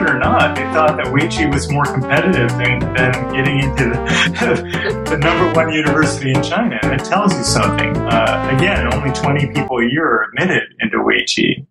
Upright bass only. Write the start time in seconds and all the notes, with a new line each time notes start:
Already playing: D2
0.23 F#2
1.04 B1
1.36 D#2
1.52 E2
2.32 B1
2.81 G1
3.61 C2
4.09 F2
4.89 C2
5.38 A1
5.86 A1
6.02 A1
6.34 A1
6.82 A1
7.46 A1
7.94 A1
8.75 D2
9.23 G1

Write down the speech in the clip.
it or not, they thought that Wei Qi was more competitive than, than getting into the, the number one university in China. And that tells you something. Uh, again, only 20 people a year are admitted into Wei Qi.